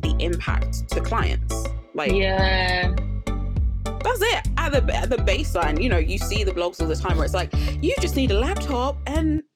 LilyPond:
<<
  \new Staff \with { instrumentName = "Synth stab" } { \time 4/4 \key d \major \tempo 4 = 102 <a e' g' cis''>8. <a e' g' cis''>16 r8 <a e' g' cis''>16 r8. <a e' g' cis''>16 r8. <a e' g' cis''>16 r16 | <a d' g' d''>8. <a d' g' d''>16 r8 <a d' g' d''>16 r8. <a d' g' d''>16 r4 r16 | <b e' g' e''>8. <b e' g' e''>16 r8 <b e' g' e''>16 r8. <b e' g' e''>16 r8. <b e' g' e''>16 r16 | <a d' fis' d''>8. <a d' fis' d''>16 r8 <a d' fis' d''>16 r8. <a d' fis' d''>16 r4 r16 | }
  \new Staff \with { instrumentName = "Fretless electric bass" } { \clef bass \time 4/4 \key d \major a,,8. a,,8. a,,4. r8 fis,,8 | g,,8. g,,8. fis,,2 g,,8 | e,,8. e,,8. e,,4. r8 cis,8 | d,8. d,8. cis,2 d,8 | }
  \new DrumStaff \with { instrumentName = "Drums" } \drummode { \time 4/4 bd8 hh16 bd16 ss8 <hh ss>16 ss16 bd8 hh16 ss16 r8 hh8 | bd8 hh16 bd16 ss8 <hh ss>8 bd8 hh16 ss16 r8 hh8 | bd8 hh16 bd16 ss8 <hh ss>16 ss16 bd8 hh16 <bd ss>16 ss8 hh8 | bd8 hh16 bd16 ss8 <hh ss>8 bd8 hh16 ss16 r8 hh8 | }
>>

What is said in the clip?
the impact to clients? Like yeah. That's it at the at the baseline you know you see the blogs all the time where it's like you just need a laptop and